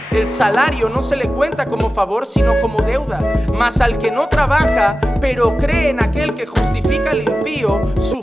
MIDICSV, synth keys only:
0, 0, Header, 1, 2, 480
1, 0, Start_track
1, 0, Key_signature, 3, "major"
1, 0, Tempo, 560748
1, 100, Time_signature, 4, 2, 24, 8
1, 6970, End_track
2, 0, Start_track
2, 0, Title_t, "Synth keys"
2, 0, Program_c, 0, 88
2, 98, Note_on_c, 0, 59, 91
2, 99, Note_on_c, 0, 64, 78
2, 101, Note_on_c, 0, 68, 79
2, 103, Note_on_c, 0, 73, 98
2, 434, Note_off_c, 0, 59, 0
2, 434, Note_off_c, 0, 64, 0
2, 436, Note_off_c, 0, 68, 0
2, 436, Note_off_c, 0, 73, 0
2, 466, Note_on_c, 0, 59, 74
2, 467, Note_on_c, 0, 64, 69
2, 469, Note_on_c, 0, 68, 70
2, 470, Note_on_c, 0, 73, 79
2, 596, Note_off_c, 0, 59, 0
2, 597, Note_off_c, 0, 64, 0
2, 597, Note_off_c, 0, 68, 0
2, 598, Note_off_c, 0, 73, 0
2, 820, Note_on_c, 0, 59, 79
2, 822, Note_on_c, 0, 64, 70
2, 824, Note_on_c, 0, 68, 68
2, 825, Note_on_c, 0, 73, 86
2, 959, Note_off_c, 0, 59, 0
2, 960, Note_off_c, 0, 64, 0
2, 961, Note_off_c, 0, 68, 0
2, 961, Note_off_c, 0, 73, 0
2, 1058, Note_on_c, 0, 59, 88
2, 1061, Note_on_c, 0, 64, 81
2, 1063, Note_on_c, 0, 68, 84
2, 1064, Note_on_c, 0, 73, 99
2, 1198, Note_off_c, 0, 59, 0
2, 1200, Note_off_c, 0, 64, 0
2, 1200, Note_off_c, 0, 68, 0
2, 1201, Note_off_c, 0, 73, 0
2, 1423, Note_on_c, 0, 59, 77
2, 1423, Note_on_c, 0, 64, 71
2, 1426, Note_on_c, 0, 68, 69
2, 1427, Note_on_c, 0, 73, 86
2, 1554, Note_off_c, 0, 59, 0
2, 1554, Note_off_c, 0, 64, 0
2, 1556, Note_off_c, 0, 68, 0
2, 1557, Note_off_c, 0, 73, 0
2, 2019, Note_on_c, 0, 57, 90
2, 2021, Note_on_c, 0, 64, 83
2, 2021, Note_on_c, 0, 68, 79
2, 2025, Note_on_c, 0, 73, 100
2, 2158, Note_off_c, 0, 57, 0
2, 2160, Note_off_c, 0, 64, 0
2, 2160, Note_off_c, 0, 68, 0
2, 2161, Note_off_c, 0, 73, 0
2, 2383, Note_on_c, 0, 57, 77
2, 2384, Note_on_c, 0, 64, 74
2, 2386, Note_on_c, 0, 68, 72
2, 2387, Note_on_c, 0, 73, 83
2, 2514, Note_off_c, 0, 57, 0
2, 2515, Note_off_c, 0, 64, 0
2, 2516, Note_off_c, 0, 68, 0
2, 2517, Note_off_c, 0, 73, 0
2, 2739, Note_on_c, 0, 57, 81
2, 2741, Note_on_c, 0, 64, 73
2, 2742, Note_on_c, 0, 68, 72
2, 2744, Note_on_c, 0, 73, 92
2, 2879, Note_off_c, 0, 57, 0
2, 2879, Note_off_c, 0, 64, 0
2, 2880, Note_off_c, 0, 68, 0
2, 2881, Note_off_c, 0, 73, 0
2, 2979, Note_on_c, 0, 57, 86
2, 2980, Note_on_c, 0, 64, 86
2, 2982, Note_on_c, 0, 68, 83
2, 2984, Note_on_c, 0, 73, 101
2, 3118, Note_off_c, 0, 57, 0
2, 3119, Note_off_c, 0, 64, 0
2, 3120, Note_off_c, 0, 68, 0
2, 3121, Note_off_c, 0, 73, 0
2, 3344, Note_on_c, 0, 57, 79
2, 3347, Note_on_c, 0, 64, 72
2, 3348, Note_on_c, 0, 68, 74
2, 3349, Note_on_c, 0, 73, 92
2, 3475, Note_off_c, 0, 57, 0
2, 3477, Note_off_c, 0, 64, 0
2, 3477, Note_off_c, 0, 68, 0
2, 3478, Note_off_c, 0, 73, 0
2, 3940, Note_on_c, 0, 59, 91
2, 3941, Note_on_c, 0, 64, 82
2, 3943, Note_on_c, 0, 69, 83
2, 3945, Note_on_c, 0, 74, 103
2, 4079, Note_off_c, 0, 59, 0
2, 4080, Note_off_c, 0, 64, 0
2, 4081, Note_off_c, 0, 69, 0
2, 4082, Note_off_c, 0, 74, 0
2, 4305, Note_on_c, 0, 59, 77
2, 4307, Note_on_c, 0, 64, 72
2, 4309, Note_on_c, 0, 69, 69
2, 4310, Note_on_c, 0, 74, 88
2, 4436, Note_off_c, 0, 59, 0
2, 4436, Note_off_c, 0, 64, 0
2, 4437, Note_off_c, 0, 69, 0
2, 4438, Note_off_c, 0, 74, 0
2, 4661, Note_on_c, 0, 59, 82
2, 4663, Note_on_c, 0, 64, 77
2, 4665, Note_on_c, 0, 69, 76
2, 4665, Note_on_c, 0, 74, 90
2, 4800, Note_off_c, 0, 59, 0
2, 4801, Note_off_c, 0, 64, 0
2, 4802, Note_off_c, 0, 69, 0
2, 4802, Note_off_c, 0, 74, 0
2, 4899, Note_on_c, 0, 59, 93
2, 4901, Note_on_c, 0, 64, 84
2, 4902, Note_on_c, 0, 69, 84
2, 4904, Note_on_c, 0, 74, 100
2, 5038, Note_off_c, 0, 59, 0
2, 5039, Note_off_c, 0, 64, 0
2, 5040, Note_off_c, 0, 69, 0
2, 5041, Note_off_c, 0, 74, 0
2, 5263, Note_on_c, 0, 59, 79
2, 5264, Note_on_c, 0, 64, 72
2, 5265, Note_on_c, 0, 69, 75
2, 5269, Note_on_c, 0, 74, 88
2, 5394, Note_off_c, 0, 59, 0
2, 5395, Note_off_c, 0, 64, 0
2, 5395, Note_off_c, 0, 69, 0
2, 5397, Note_off_c, 0, 74, 0
2, 5621, Note_on_c, 0, 57, 79
2, 5622, Note_on_c, 0, 64, 73
2, 5624, Note_on_c, 0, 66, 70
2, 5626, Note_on_c, 0, 73, 85
2, 5759, Note_off_c, 0, 57, 0
2, 5760, Note_off_c, 0, 64, 0
2, 5761, Note_off_c, 0, 66, 0
2, 5762, Note_off_c, 0, 73, 0
2, 5858, Note_on_c, 0, 57, 96
2, 5860, Note_on_c, 0, 64, 83
2, 5861, Note_on_c, 0, 66, 83
2, 5863, Note_on_c, 0, 73, 98
2, 5998, Note_off_c, 0, 57, 0
2, 5999, Note_off_c, 0, 64, 0
2, 6000, Note_off_c, 0, 66, 0
2, 6001, Note_off_c, 0, 73, 0
2, 6222, Note_on_c, 0, 57, 77
2, 6223, Note_on_c, 0, 64, 69
2, 6225, Note_on_c, 0, 66, 72
2, 6226, Note_on_c, 0, 73, 90
2, 6354, Note_off_c, 0, 57, 0
2, 6354, Note_off_c, 0, 64, 0
2, 6355, Note_off_c, 0, 66, 0
2, 6356, Note_off_c, 0, 73, 0
2, 6576, Note_on_c, 0, 57, 86
2, 6578, Note_on_c, 0, 64, 75
2, 6579, Note_on_c, 0, 66, 76
2, 6581, Note_on_c, 0, 73, 90
2, 6717, Note_off_c, 0, 57, 0
2, 6718, Note_off_c, 0, 64, 0
2, 6718, Note_off_c, 0, 66, 0
2, 6720, Note_off_c, 0, 73, 0
2, 6817, Note_on_c, 0, 57, 94
2, 6819, Note_on_c, 0, 64, 88
2, 6820, Note_on_c, 0, 66, 90
2, 6823, Note_on_c, 0, 73, 106
2, 6958, Note_off_c, 0, 57, 0
2, 6959, Note_off_c, 0, 64, 0
2, 6959, Note_off_c, 0, 66, 0
2, 6961, Note_off_c, 0, 73, 0
2, 6970, End_track
0, 0, End_of_file